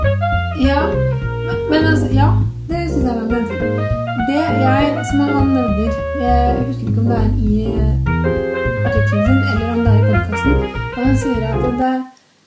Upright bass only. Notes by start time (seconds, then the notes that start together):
0.02 G2
0.32 F2
0.62 D#2
0.92 C2
1.22 A#1
1.52 F#1
1.81 G1
2.11 G#1
2.41 A#1
2.71 C#2
3.01 D#2
3.30 F2
3.60 G#2
3.90 A#2
4.19 F#2
4.48 G#2
4.79 A2
5.10 G#2
5.39 F#2
5.68 D2
5.98 D#2
6.28 C#2
6.57 A#1
6.87 G#1
7.17 G1
7.46 A#1
7.76 C2
8.06 E2
8.36 F2
8.65 A#2
8.76 G#2
8.86 F2
8.96 G#2
9.26 G2
9.56 F2
9.86 G#2
10.15 F2
10.45 C2
10.62 muted upright bass stroke
10.75 A#1
10.92 muted upright bass stroke
11.05 G#1
11.23 muted upright bass stroke
11.34 C2
11.64 D2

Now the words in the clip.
Ja. Men, altså, ja, det syns jeg man kan ting. Det jeg, som han nevner Jeg husker ikke om det er i eh, artikkelen sin eller om det er i podkasten. Men Han sier at det,